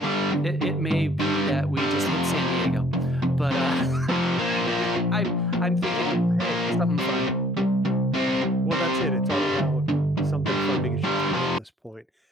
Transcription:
\new Staff \with { instrumentName = "Overdriven electric guitar" } { \clef bass \time 4/4 \key g \minor \tempo 4 = 104 <g, d g>8 <g, d>8 <g, d>8 <g, d>8 <g, d g>8 <g, d>8 <g, d g>8 <f, c f>8 | <f, c f>8 <f, c>8 <f, c>8 <f, c>8 <f, c f>8 <f, c>8 <f, c f>8 <bes, f bes>8 | <bes, f bes>8 <bes, f>8 <bes, f>8 <bes, f>8 <bes, f bes>8 <bes, f>8 <bes, f bes>8 <bes, f>8 | <c g c'>8 <c g>8 <c g>8 <c g>8 <c g c'>8 <c g>8 <c g c'>8 <c g>8 |
<g, d g>8 <g, d>8 <g, d>8 <g, d>8 <g, d g>8 <g, d>8 <g, d g>8 <f, c f>8 | }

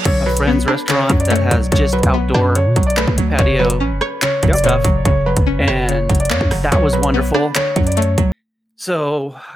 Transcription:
<<
  \new Staff \with { instrumentName = "Grand piano" } { \time 4/4 \key b \minor \tempo 4 = 144 cis''8 b'4. cis''8. d''16 cis''4 | cis''8 b'4. cis''8. d''16 b'8 r8 | cis''8 b'4. cis''8. d''16 cis''4 | cis''8 b'4. cis''8. d''16 cis''8 r8 |
cis''8 b'4. cis''8. d''16 cis''4 | }
  \new Staff \with { instrumentName = "Synth pluck" } { \clef bass \time 4/4 \key b \minor d8 fis8 b8 d'8 d8 fis8 a8 fis8 | d8 fis8 b8 d'8 d8 fis8 a8 fis8 | cis8 fis8 cis'8 cis''8 cis8 fis8 ais,8 fis8 | cis8 fis8 cis'8 cis''8 cis8 fis8 ais8 fis8 |
d8 fis8 b8 d'8 d8 fis8 a8 fis8 | }
  \new Staff \with { instrumentName = "808-style bass" } { \clef bass \time 4/4 \key b \minor b,,4. r4 fis,4 b,,8 | b,,8. b,,8. fis,8. b,16 b,,8. d,16 d,8 | fis,,4 ais,,16 fis,,16 r4 fis,,4 fis,,8 | fis,,8. fis,,8 fis,16 fis,,4 fis,,8 fis,16 fis,16 fis,,8 |
b,,4. r4 fis,4 b,,8 | }
  \new DrumStaff \with { instrumentName = "Drums" } \drummode { \time 4/4 <cymc hh bd>8. hh16 r8 ss8 <hc hh>8 <hh bd>16 hh32 hh32 hh32 hh16. <hh bd>8 | <hh bd>8. <hh bd>16 r8 ss8 \tuplet 3/2 { hh16 r16 r16 <hh bd>16 hh16 hh16 } hc16 bd16 hh8 | <hh bd>8. hh16 r8 ss8 <hc hh>8 <hh bd>16 hh32 hh32 hh32 hh16. <hh bd>8 | <hh bd>8. <hh bd>16 r8 ss8 hh8 <hh bd>32 hh32 hh32 hh32 hc16 bd16 <hho ss>8 |
<hh bd>8. hh16 r8 ss8 <hc hh>8 <hh bd>16 hh32 hh32 hh32 hh16. <hh bd>8 | }
>>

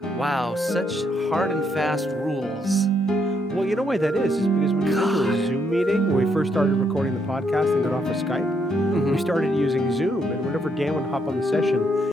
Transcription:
<<
  \new Staff \with { instrumentName = "Alto flute" } { \time 4/4 \key c \phrygian \tempo 4 = 138 r4 c''8 bes'8 aes'4 bes'4 | c''2 r2 | r4 bes'8 g'8 f'4 g'4 | r4 bes'4 ges'4 g'4 |
r4 aes'4 ees'4 f'4 | g'8 aes'8 f'8 g'4. r4 | \key f \minor r16. f'32 ees'8 ees'4 g'4 aes'4 | }
  \new Staff \with { instrumentName = "Nylon-string guitar" } { \time 4/4 \key c \phrygian << { <aes ees' g'>4 r8 <aes ees'>4. <aes ees' g'>4 | <c' f' aes'>4. <ces' f'>4. <b f' aes'>4 | <bes ees' g'>4. <bes ees' g'>4. <bes ees' g'>8 r8 | <des' aes' c''>4. <g des' ees'>4. <g cis' dis'>8 r8 |
<f c' ees'>4 r8 <f c' ees'>4 <f c' ees'>4. | <f bes des'>4. <bes fes' g'>4 <bes e' g'>4 <aes ees' g'>8~ | \key f \minor <aes ees' g'>4 <aes ees' g'>4. <aes ees'>4. | } \\ { f2 c2 | d2 g2 | c2 g2 | bes2 a,2 |
aes,2 ees2 | g,2 c2 | f2 c2 | } >> }
>>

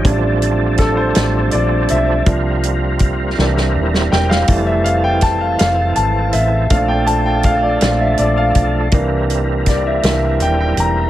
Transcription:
<<
  \new Staff \with { instrumentName = "Grand piano" } { \time 6/8 \key f \major \tempo 4. = 54 r4 a'16 c''8. d''8 e''8~ | e''2 r8 g''16 f''16~ | f''16 e''16 f''16 g''16 a''16 f''16 f''8 a''8 e''8 | f''16 g''16 a''16 g''16 f''16 d''16 f''16 e''16 d''16 f''8.~ |
f''16 r8. d''16 e''16 e''8 g''16 g''16 bes''8 | }
  \new Staff \with { instrumentName = "Grand piano" } { \time 6/8 \key f \major <g a d'>4. <g a d'>8 r4 | <f bes d'>4. <e bes d'>4. | <e g a>2. | <a c' d'>4. <a c' d'>8 r4 |
<e bes d'>4. <e bes d'>8 r4 | }
  \new Staff \with { instrumentName = "Tonewheel organ" } { \time 6/8 \key f \major <f c' d' aes' a'>2. | <g c' f' bes'>4. <g c' e' a' bes'>4. | <e c' a'>2. | <f a d' a'>2. |
<g c' ees' e' bes'>2. | }
  \new Staff \with { instrumentName = "Fingered electric bass" } { \clef bass \time 6/8 \key f \major a,,4. a,,8 bes,,8 b,,8 | c,4. c,8 ees,,8 e,,8 | f,,4. f,,8 aes,,8 a,,8 | bes,,4. bes,,8 bes,,8 b,,8 |
c,4. c,8 ees,,8 e,,8 | }
  \new DrumStaff \with { instrumentName = "Drums" } \drummode { \time 6/8 <hh bd>8 hh8 <hh bd sn>8 <hh sn>8 hh8 hh8 | <hh bd>8 hh8 <hh bd>8 sn16 sn8 sn16 sn16 sn16 | <hh bd>8 hh8 <hh bd sn>8 <hh sn>8 hh8 hh8 | <hh bd>8 hh8 <hh bd>8 <hh sn>8 hh8 <hh bd>8 |
<hh bd>8 hh8 <hh bd sn>8 <hh sn>8 hh8 hh8 | }
>>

